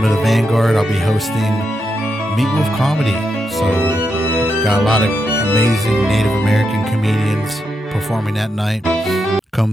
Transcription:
<<
  \new Staff \with { instrumentName = "Violin" } { \time 6/8 \key a \mixolydian \tempo 4. = 103 b''8 a''8 g''8 fis''4 g''8 | a''4 b''8 a''8 d'''8 cis'''8 | b''8 gis''8 fis''8 e''4 r8 | \key e \minor b''8 e'''8 fis'''8 e'''4 g'''8 |
fis'''8 e'''8 d'''8 fis'''8 e'''8 d'''8 | c'''4 b''8 a''4 g''8 | fis''4. r4. | r4. e''8 fis''8 g''8 | }
  \new Staff \with { instrumentName = "Violin" } { \time 6/8 \key a \mixolydian e''8 cis''8 e''8 d''8 fis''8 d''8 | cis''8 e''8 cis''8 e''8 cis''8 e''8 | d''8 e''8 d''8 cis''8 e''8 cis''8 | \key e \minor b'8 e''8 b'8 e''8 b'8 e''8 |
b'8 d''8 b'8 d''8 b'8 d''8 | c''8 e''8 c''8 c''8 a'8 c''8 | a'8 fis'8 a'8 fis'8 a'8 fis'8 | r4. e'8 fis'8 g'8 | }
  \new Staff \with { instrumentName = "Viola" } { \time 6/8 \key a \mixolydian a'8 g'8 a'8 a'8 fis'8 a'8 | cis'8 e'8 cis'8 e'8 cis'8 e'8 | d'8 e'8 d'8 cis'8 e'8 cis'8 | \key e \minor e'8 g'8 e'8 g'8 e'8 g'8 |
d'8 fis'8 d'8 fis'8 d'8 fis'8 | g'8 e'8 g'8 c'8 e'8 c'8 | fis'8 d'8 fis'8 d'8 fis'8 d'8 | r4. e'8 fis'8 g'8 | }
  \new Staff \with { instrumentName = "Cello" } { \clef bass \time 6/8 \key a \mixolydian cis4. d4. | a,4. a,4. | gis,4. a,4. | \key e \minor e,4. e,4. |
d,4. d,4. | c,4. a,4. | d4. d4. | r4. e,8 fis,8 g,8 | }
>>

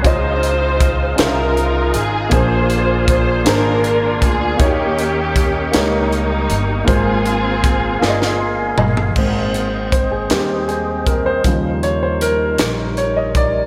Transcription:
<<
  \new Staff \with { instrumentName = "Tonewheel organ" } { \time 6/8 \key aes \major \tempo 4. = 53 << { <ees'' f''>2. | <d'' aes'' c'''>2. | <ees'' g'' des'''>2. | <f'' aes'' c'''>2. |
<c'' ees'' g''>2. | <ees' bes'>2. | } \\ { aes'2. | bes'2.~ | bes'2.~ | bes'2. |
c'2. | g2. | } >> }
  \new Staff \with { instrumentName = "Grand piano" } { \time 6/8 \key aes \major << { r2. | r2. | r2. | r2 c'''16 aes''16 ees''8 |
r4 c''16 aes'16 g'8 aes'8 bes'16 c''16~ | c''8 des''16 c''16 bes'4 des''16 ees''16 d''8 | } \\ { <des des' f' c'' ees''>4. <des' f' c'' fes'' f''>4. | <bes, bes d' aes' c''>4. <bes d' aes' c''>4. | <ees bes ees' ges' g' des''>4. <bes ees' g' des''>4. | <aes, bes f' aes' c''>4. <bes f' aes' d'' ees''>4. |
<aes bes c'>4. <g bes c'>8 r4 | <des f g>2. | } >> }
  \new Staff \with { instrumentName = "String section" } { \time 6/8 \key aes \major << { c''4. bes'4 aes'8 | c''4 c''8 bes'4 aes'8 | g'4. ees'4. | aes'2 r4 |
r2. | r2. | } \\ { <ees' f'>4. <ees' f'>4. | <f' aes'>4. <d' f'>4. | <bes des'>4. <g bes>4. | <c' f'>2 r4 |
r2. | r2. | } >> }
  \new Staff \with { instrumentName = "Upright bass" } { \clef bass \time 6/8 \key aes \major des,4. c,4 aes,,8 | bes,,4. aes,,4 d,8 | ees,4. des,4 g,,8 | aes,,4. g,,4 g,,8 |
aes,,4. ees,4. | ees,4. bes,,4. | }
  \new DrumStaff \with { instrumentName = "Drums" } \drummode { \time 6/8 <hh bd>8 hh8 <hh bd>8 <hh sn>8 hh8 hh8 | <hh bd>8 hh8 <hh bd>8 <hh sn>8 hh8 <hh bd>8 | <hh bd>8 hh8 <hh bd>8 <hh sn>8 hh8 hh8 | <hh bd>8 hh8 <hh bd>8 sn16 sn8. toml16 tomfh16 |
<cymc bd>8 hh8 <hh bd>8 <hh sn>8 hh8 <hh bd>8 | <hh bd>8 hh8 hh8 <hh sn>8 hh8 <hh bd>8 | }
>>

